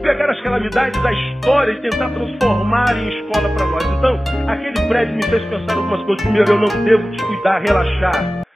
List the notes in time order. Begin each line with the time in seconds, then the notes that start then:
Already playing: G1 F4 G4 C5
0.45 G1 G3
0.72 B4
0.94 C2 C3 C5
1.43 C4 D#5
1.47 D#4
1.92 D#2 D5
1.96 C4 D4 D#4
2.41 G#1 G#3 C5
2.87 D#4 G#4 A#4
2.91 A#4
3.34 C2 D#4 G#4
3.38 A#4
3.58 C5
3.80 C#3 C#5
3.84 C#2
4.26 F5
4.32 C#4 D#4 G#4
4.76 D#2 C#4 D#5
4.80 D#4 G#4
5.22 D5
5.27 F2 F3
5.69 C5 D5
5.75 C4 F4 A4
6.19 A4
6.24 A2 C4 F4 A4
6.46 F4
6.67 G#4 A#4
6.73 A#1 A#3
7.18 G#4 A#4 C5 D5
7.67 C2 G#4 A#4 D5
8.13 D5
8.18 F1 F3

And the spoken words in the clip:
pegar as calamidades da história e tentar transformar em escola para nós. Então, aquele prédio me fez pensar algumas coisas. Primeiro, eu não devo descuidar, relaxar